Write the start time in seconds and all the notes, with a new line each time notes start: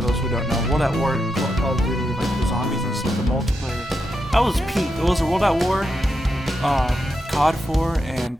0.08 E1 E2 B2 B4, kick, open hi-hat
0.24 B4
0.39 C#5
0.50 G#1 E2 C#3 D5, snare, open hi-hat
0.65 E5
0.72 A1 E2 C#3, kick
0.93 A1 A2 E3 C#5, open hi-hat
1.14 A2 C#5
1.35 G2 A2 F#3 E5, snare, open hi-hat
1.57 E2 A2 F#3 C#5, kick
1.78 B1 B2 F#3 B4, kick, open hi-hat
1.98 D#2
2.20 B1 B2 G#3, snare, open hi-hat
2.42 F#2 B2 G#3, kick, snare
2.62 A2 B2 F#3, open hi-hat
2.84 G#2
3.05 F#2 B2 G#3, snare, open hi-hat
3.27 D#2 B2 G#3, kick
3.39 snare
3.48 E1, kick, crash
3.69 E5, open hi-hat
3.90 G#1, snare, open hi-hat
4.11 A1 D5, open hi-hat
4.33 C#2 B4, kick, open hi-hat
4.55 E2 G4, kick, open hi-hat
4.75 D2 E4, snare, open hi-hat
4.96 B1, open hi-hat
5.07 kick
5.17 E1, kick, open hi-hat
5.39 G#1, open hi-hat
5.59 E1, snare, open hi-hat
5.82 B1 G4 E5, open hi-hat
6.04 D2 G4 E5, kick, open hi-hat
6.25 C#2 G4 E5, kick, open hi-hat
6.46 B1 E5 G5, snare, open hi-hat
6.68 G#1 E5 G5, open hi-hat
6.78 kick
6.88 E1 E5 G5, kick, open hi-hat
7.10 E5, open hi-hat
7.31 G#1, snare, open hi-hat
7.53 A1, open hi-hat
7.74 C#2, kick, open hi-hat
7.95 E2, kick, open hi-hat
8.16 D2, snare, open hi-hat